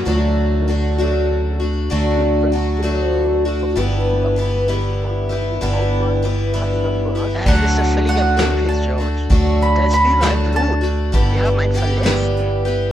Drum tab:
CC |------|------|------|------|
HH |------|------|------|------|
SD |------|------|------|------|
BD |------|------|------|------|

CC |x-----|------|------|
HH |-xxxxx|xxxxxx|xxxxxx|
SD |---o--|---o--|---o--|
BD |o-----|o-----|o-----|